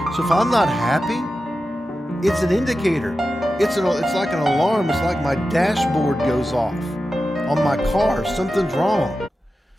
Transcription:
grand piano
Already playing: D2 A#5
0.00 D3 C6
0.06 D6
0.14 D#6
0.22 F3 C6
0.31 D6
0.41 A#3 C6
0.50 A#5
0.61 D4 A5
0.82 A#3 C6
1.02 D4 A#5
1.26 A#3
1.46 D4
1.67 A#3
1.89 D3
2.09 F3
2.27 D#2 D#5
2.54 A#2
2.77 G3
2.99 A#3
3.19 C4 F5
3.42 A#3 D5
3.62 C4 D#5
3.85 A#3 D5
4.03 C4 F5
4.26 A#3 D#5
4.46 A#2 F#5
4.71 G3
4.89 D#2 F5
5.14 D#3
5.36 F3
5.58 A3
5.77 C4 G5
6.01 A3
6.20 D2 D5
6.47 D3
6.71 F3
6.92 A#3
7.12 C5
7.16 D4
7.35 A#3 D#5
7.56 G2 D5
7.79 D3 C5
8.00 G3 D5
8.25 B3 F5
8.48 F4 D#5
8.73 B3 C5
8.94 C2 D5
9.20 G2 A#4

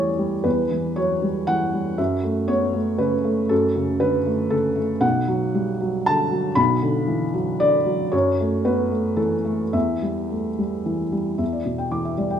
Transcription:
felt piano
Already playing: E2 E3 G3 A3 C#5 D5 E5
0.18 G3
0.44 E2 B4
0.71 E3
0.96 F#3 C#5
1.22 G3
1.47 E3 F#5
1.73 G3
1.98 F#2 E5
2.23 A3
2.48 B3 C#5
2.73 A3
2.98 C#3 B4
3.24 A3
3.49 F#2 A4
3.76 C#3
4.00 D3 B4
4.26 A3
4.50 C#3 A4
4.76 A3
5.01 B1 F#5
5.28 F#3
5.54 G3
5.80 F#3
6.06 D3 A5
6.31 F#3
6.55 B1 B5
6.83 D3
7.07 E3
7.34 F#3
7.60 D3 D5
7.85 F#3
8.12 F#2 C#5
8.39 A3
8.65 B3 B4
8.92 A3
9.16 E3 A4
9.45 A3
9.73 E2 E5
10.02 G3
10.30 A3
10.59 G3
10.86 E3
11.12 G3
11.38 E2 E5
11.52 D5
11.66 B2
11.78 G5
11.91 E3 D6
12.05 E5
12.18 G3 D5
12.30 G5

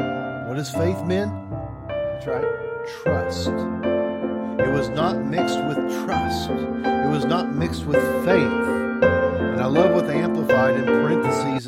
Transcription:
grand piano
Already playing: C3 C4 G4 F5
0.74 G2 E5
1.51 C2
1.89 D5
2.28 A#4
2.36 A4
2.42 A#4
3.06 F2 C5
3.45 A3 C4 F4
3.83 A3 C4 F4 D5
4.22 A3 C4 F4
4.59 C2 C5
4.99 A3 C4 F4
5.38 A3 C4 F4 F5
5.76 A3 C4 F4
6.12 E2 G5
6.49 A#3 C4 G4
6.84 A#3 C4 G4 G5
7.22 A#3 C4 G4
7.57 E2
7.94 A#3 C4 G4 C5
8.30 A#3 C4 G4 A#4
8.67 A#3 C4 G4
9.02 F2 C5
9.39 A3 C4 F4
9.76 A3 C4 F4 D5
10.14 A3 C4 F4
10.49 A#2 C5
10.87 A#3 D4 G4 A#4
11.24 C3 A4

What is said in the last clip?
What is faith, men? That's right, trust. It was not mixed with trust. It was not mixed with faith. And I love what they amplified in parentheses.